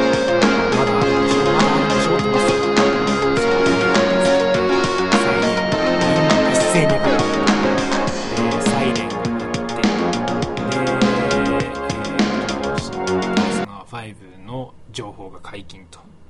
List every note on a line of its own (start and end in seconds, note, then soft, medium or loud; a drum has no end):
0.00 3.33 G#3 medium
0.00 0.99 A#3 medium
0.00 0.15 C#4 medium
0.00 0.99 C#4 medium
0.00 0.15 F4 medium
0.00 0.15 G#4 medium
0.00 0.15 A#4 loud
0.00 0.42 C5 medium
0.13 0.25 A#1 medium
0.13 0.27 C#4 medium
0.13 kick loud
0.13 open hi-hat medium
0.28 0.39 A#2 medium
0.28 0.36 F4 medium
0.28 closed hi-hat medium
0.43 0.54 A#1 loud
0.43 0.53 C#4 medium
0.43 0.50 C#4 loud
0.43 0.53 F4 medium
0.43 0.53 G#4 medium
0.43 0.73 A#4 loud
0.43 0.53 C5 loud
0.43 snare loud
0.43 clap medium
0.43 closed hi-hat medium
0.57 0.69 F2 medium
0.57 0.65 A#3 medium
0.57 closed hi-hat soft
0.72 0.83 A#1 loud
0.72 0.80 G#3 medium
0.72 2.48 G#4 loud
0.72 open hi-hat medium
0.87 0.98 A#1 medium
0.87 1.00 G#4 medium
0.87 closed hi-hat medium
1.01 1.13 C#2 loud
1.01 3.34 C#3 medium
1.01 1.09 G#3 medium
1.01 1.42 C#4 medium
1.01 1.42 F4 medium
1.01 1.42 G#4 medium
1.01 3.34 C5 medium
1.01 1.42 C5 loud
1.01 5.68 F5 medium
1.01 kick loud
1.01 closed hi-hat soft
1.16 1.27 C#2 medium
1.16 1.24 C4 medium
1.16 closed hi-hat soft
1.31 1.42 G#1 medium
1.31 1.45 C#4 medium
1.31 open hi-hat medium
1.31 mid tom loud
1.45 1.57 C#2 medium
1.45 1.86 C#4 medium
1.45 1.86 F4 medium
1.45 1.53 F4 medium
1.45 1.86 G#4 medium
1.45 1.86 C5 medium
1.45 closed hi-hat medium
1.60 1.72 G#1 loud
1.60 1.68 C#4 loud
1.60 snare loud
1.60 clap medium
1.60 closed hi-hat medium
1.75 1.86 C#2 medium
1.75 1.83 C4 medium
1.75 closed hi-hat soft
1.89 2.01 C#2 loud
1.89 1.97 G#3 medium
1.89 2.00 C#4 medium
1.89 2.00 F4 medium
1.89 2.00 G#4 medium
1.89 2.00 C5 loud
1.89 open hi-hat medium
2.04 2.16 C#2 medium
2.04 2.17 G#4 medium
2.04 closed hi-hat medium
2.19 2.30 G#1 loud
2.19 2.27 G#3 medium
2.19 kick loud
2.19 closed hi-hat medium
2.34 2.45 C#2 medium
2.34 2.41 C4 medium
2.34 2.51 C#4 medium
2.34 2.51 F4 medium
2.34 2.51 G#4 medium
2.34 2.51 C5 loud
2.34 closed hi-hat soft
2.48 2.60 C#2 loud
2.48 2.63 C#4 medium
2.48 3.40 G#4 loud
2.48 kick loud
2.48 open hi-hat medium
2.63 2.74 G#1 medium
2.63 2.71 F4 medium
2.63 closed hi-hat medium
2.78 2.89 C#2 loud
2.78 2.85 C#4 loud
2.78 2.89 C#4 medium
2.78 2.89 F4 medium
2.78 2.89 G#4 medium
2.78 2.89 C#5 loud
2.78 snare loud
2.78 clap loud
2.78 closed hi-hat medium
2.93 3.04 G#1 medium
2.93 3.00 C4 medium
2.93 closed hi-hat soft
3.07 3.19 C#2 loud
3.07 3.15 G#3 medium
3.07 open hi-hat medium
3.22 3.33 C#2 medium
3.22 3.35 G#4 medium
3.22 closed hi-hat medium
3.37 3.48 F#1 loud
3.37 5.70 F#3 medium
3.37 3.44 A#3 medium
3.37 5.70 C#4 medium
3.37 3.77 C#4 medium
3.37 3.77 F4 medium
3.37 3.77 F#4 medium
3.37 5.70 A#4 medium
3.37 3.77 A#4 loud
3.37 3.92 A#4 loud
3.37 kick loud
3.37 closed hi-hat medium
3.51 3.63 F#1 medium
3.51 3.59 C#4 medium
3.51 closed hi-hat soft
3.66 3.78 F#2 loud
3.66 3.80 F4 medium
3.66 open hi-hat medium
3.66 mid tom medium
3.81 3.92 F#1 medium
3.81 4.22 C#4 medium
3.81 4.22 F4 medium
3.81 3.88 F#4 medium
3.81 4.22 F#4 medium
3.81 4.22 A#4 medium
3.81 closed hi-hat medium
3.95 4.07 F#2 loud
3.95 4.03 F4 loud
3.95 4.56 C#5 loud
3.95 snare loud
3.95 clap loud
3.95 closed hi-hat medium
4.10 4.22 F#1 medium
4.10 4.18 C#4 medium
4.10 closed hi-hat soft
4.25 4.36 F#1 medium
4.25 4.33 A#3 medium
4.25 4.36 C#4 loud
4.25 4.36 F4 medium
4.25 4.36 F#4 medium
4.25 4.36 A#4 loud
4.25 kick medium
4.25 open hi-hat medium
4.40 4.51 F#1 medium
4.40 4.53 A#4 medium
4.40 closed hi-hat medium
4.54 4.66 F#2 loud
4.54 4.62 A#3 medium
4.54 5.15 F#4 medium
4.54 kick loud
4.54 closed hi-hat medium
4.69 4.80 F#1 medium
4.69 4.77 C#4 medium
4.69 4.86 C#4 medium
4.69 4.86 F4 medium
4.69 4.86 F#4 medium
4.69 4.86 A#4 loud
4.69 closed hi-hat soft
4.84 4.95 F#1 loud
4.84 4.98 F4 medium
4.84 kick loud
4.84 open hi-hat medium
4.98 5.10 F#2 medium
4.98 5.06 F#4 medium
4.98 closed hi-hat medium
5.13 5.25 F#1 loud
5.13 5.24 C#4 medium
5.13 5.21 F4 loud
5.13 5.24 F4 medium
5.13 5.24 F#4 medium
5.13 5.44 A#4 medium
5.13 5.24 C#5 loud
5.13 snare loud
5.13 clap loud
5.13 closed hi-hat medium
5.28 5.39 C#2 medium
5.28 5.36 C#4 medium
5.28 closed hi-hat soft
5.42 5.54 F#1 loud
5.42 5.50 A#3 medium
5.42 7.15 D#5 medium
5.42 open hi-hat medium
5.57 5.69 F#1 medium
5.57 5.70 A#4 medium
5.57 closed hi-hat medium
5.72 5.83 F1 loud
5.72 6.89 F3 medium
5.72 5.80 A3 medium
5.72 6.89 C4 medium
5.72 6.13 C4 medium
5.72 6.89 D#4 medium
5.72 6.13 D#4 medium
5.72 6.13 F4 medium
5.72 6.89 A4 medium
5.72 6.13 A4 loud
5.72 kick loud
5.72 closed hi-hat medium
5.86 5.98 F1 medium
5.86 5.94 C4 medium
5.86 closed hi-hat soft
6.01 6.13 F2 loud
6.01 6.15 D#4 medium
6.01 open hi-hat medium
6.01 mid tom medium
6.16 6.28 F1 medium
6.16 6.57 C4 medium
6.16 6.57 D#4 medium
6.16 6.24 F4 medium
6.16 6.57 F4 medium
6.16 6.57 A4 medium
6.16 closed hi-hat medium
6.30 6.42 F2 loud
6.30 6.38 D#4 loud
6.30 snare loud
6.30 clap loud
6.30 closed hi-hat medium
6.45 6.57 F1 medium
6.45 6.53 C4 medium
6.45 closed hi-hat soft
6.60 6.72 F1 medium
6.60 6.68 A3 medium
6.60 6.71 C4 medium
6.60 6.71 D#4 medium
6.60 6.71 F4 medium
6.60 6.71 A4 loud
6.60 kick medium
6.60 open hi-hat medium
6.75 6.86 F1 medium
6.75 6.88 A4 medium
6.75 closed hi-hat medium
6.89 7.01 G#2 loud
6.89 6.97 G#3 medium
6.89 8.06 G#3 medium
6.89 8.06 C#4 medium
6.89 8.06 F#4 medium
6.89 kick loud
6.89 closed hi-hat medium
7.04 7.16 G#1 medium
7.04 7.12 C#4 medium
7.04 7.16 C#4 medium
7.04 7.16 D#4 medium
7.04 7.16 F#4 medium
7.04 7.16 G#4 loud
7.04 closed hi-hat soft
7.19 7.30 F#1 medium
7.19 7.60 C#4 medium
7.19 7.60 D#4 medium
7.19 7.32 F#4 medium
7.19 7.60 F#4 medium
7.19 7.60 A#4 medium
7.19 kick loud
7.19 open hi-hat medium
7.34 7.45 D#2 medium
7.34 7.48 G#4 medium
7.34 closed hi-hat medium
7.48 7.60 G#1 loud
7.48 7.62 D#4 medium
7.48 snare loud
7.48 clap loud
7.48 closed hi-hat medium
7.63 7.75 G#1 medium
7.63 7.77 G#3 medium
7.63 8.04 C#4 medium
7.63 8.04 D#4 medium
7.63 8.04 F#4 medium
7.63 8.04 C5 medium
7.63 closed hi-hat soft
7.63 mid tom medium
7.78 7.89 G#1 loud
7.78 7.92 D#4 medium
7.78 kick medium
7.78 open hi-hat medium
7.92 8.04 G#1 medium
7.92 8.06 G#3 medium
7.92 clap medium
7.92 closed hi-hat medium
8.07 8.19 A#1 loud
8.07 10.40 A#3 medium
8.07 10.40 F4 medium
8.07 12.74 G#4 medium
8.07 10.40 C#5 medium
8.07 kick loud
8.07 closed hi-hat medium
8.07 crash medium
8.22 8.33 A#1 medium
8.22 closed hi-hat soft
8.37 8.48 A#2 medium
8.37 closed hi-hat loud
8.51 8.63 A#1 medium
8.51 closed hi-hat medium
8.66 8.77 A#2 loud
8.66 snare loud
8.66 closed hi-hat medium
8.81 8.92 A#1 medium
8.81 closed hi-hat soft
8.96 9.07 A#1 medium
8.96 kick medium
8.96 closed hi-hat loud
9.10 9.22 A#1 medium
9.10 closed hi-hat medium
9.25 9.36 A#2 loud
9.25 kick loud
9.25 closed hi-hat medium
9.40 9.51 A#1 medium
9.40 closed hi-hat soft
9.54 9.66 A#1 medium
9.54 kick loud
9.54 closed hi-hat loud
9.69 9.81 A#2 medium
9.69 closed hi-hat medium
9.84 9.95 A#1 loud
9.84 snare loud
9.84 closed hi-hat medium
9.98 10.10 F2 medium
9.98 closed hi-hat soft
10.13 10.25 A#1 medium
10.13 closed hi-hat medium
10.28 10.39 A#1 medium
10.28 closed hi-hat medium
10.28 mid tom medium
10.42 10.54 C#2 loud
10.42 12.76 C#4 medium
10.42 12.76 C5 medium
10.42 12.76 F5 medium
10.42 kick loud
10.42 closed hi-hat medium
10.57 10.69 C#2 medium
10.57 closed hi-hat soft
10.57 mid tom medium
10.72 10.83 G#1 medium
10.72 closed hi-hat loud
10.87 10.98 C#2 medium
10.87 closed hi-hat medium
11.02 11.13 G#1 loud
11.02 snare loud
11.02 closed hi-hat medium
11.16 11.28 C#2 medium
11.16 closed hi-hat soft
11.31 11.42 C#2 medium
11.31 closed hi-hat loud
11.46 11.57 C#2 medium
11.46 closed hi-hat medium
11.60 11.71 G#1 loud
11.60 kick loud
11.60 closed hi-hat medium
11.75 11.86 C#2 medium
11.75 closed hi-hat soft
11.90 12.01 C#2 medium
11.90 kick loud
11.90 closed hi-hat loud
11.90 mid tom medium
12.04 12.16 G#1 medium
12.04 closed hi-hat medium
12.19 12.30 C#2 loud
12.19 snare loud
12.19 closed hi-hat medium
12.34 12.45 G#1 medium
12.34 closed hi-hat soft
12.49 12.60 C#2 loud
12.49 closed hi-hat medium
12.63 12.75 C#2 medium
12.63 closed hi-hat medium
12.78 12.89 F#1 loud
12.78 13.65 F#3 medium
12.78 13.65 F#4 medium
12.78 13.65 A#4 medium
12.78 13.65 F5 medium
12.78 kick loud
12.78 closed hi-hat medium
12.93 13.04 F#1 medium
12.93 closed hi-hat soft
13.07 13.19 F#2 medium
13.07 closed hi-hat medium
13.22 13.33 F#1 medium
13.22 closed hi-hat medium
13.37 13.48 F#2 loud
13.37 snare loud
13.37 closed hi-hat medium
13.52 13.63 F#1 medium
13.52 closed hi-hat soft